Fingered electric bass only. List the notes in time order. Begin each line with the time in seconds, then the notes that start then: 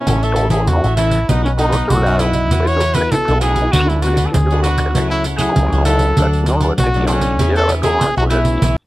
0.07 A1
0.68 E2
0.84 A1
1.29 B1
1.90 B1
2.51 E2
3.12 B1
3.28 B1
3.73 D2
4.34 D2
4.95 C#2
5.57 C#2
5.72 C#2
6.18 D2
6.78 B1
7.40 E2
8.01 B1
8.17 B1
8.62 B1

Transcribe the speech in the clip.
con todo, ¿no? Y por otro lado, el otro ejemplo muy simple que yo veo que la gente, pues como no, no lo ha tenido ni siquiera valor una cosa así,